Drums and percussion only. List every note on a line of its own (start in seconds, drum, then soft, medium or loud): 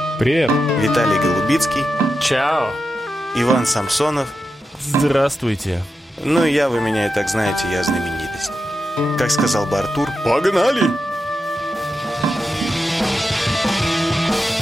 0.49 taiko rim medium
0.49 taiko high medium
1.24 taiko high soft
2.00 taiko rim soft
2.00 taiko high medium
3.50 taiko rim medium
3.50 taiko high medium
3.87 taiko rim soft
4.94 taiko rim medium
4.94 taiko high medium
6.38 taiko rim soft
6.38 taiko high medium
6.74 taiko rim soft
7.88 taiko rim soft
7.88 taiko high soft
9.38 taiko rim soft
9.38 taiko high soft
9.76 taiko rim soft
10.81 taiko rim medium
10.81 taiko high medium
12.24 taiko rim medium
12.24 taiko high medium
12.61 taiko high soft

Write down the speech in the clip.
Привет. Виталий Голубицкий. Чао. Иван Самсонов. Здравствуйте. Ну и я, вы меня и так знаете, я знаменитость. Как сказал бы Артур, погнали!